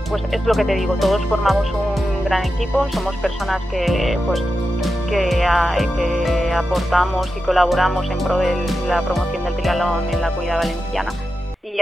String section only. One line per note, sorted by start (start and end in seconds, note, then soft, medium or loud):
0.05 7.67 F4 medium
0.05 3.84 A4 medium
0.05 1.95 C6 medium
1.97 3.86 B5 medium
3.87 7.68 A#4 medium
3.87 7.68 D6 medium
7.72 11.54 B4 medium
7.72 11.54 G5 medium
7.72 9.63 D6 medium
9.65 11.54 E6 medium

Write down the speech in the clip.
pues es lo que te digo, todos formamos un gran equipo, somos personas que, pues, que, aportamos y colaboramos en pro de la promoción del triatlón en la comunidad valenciana y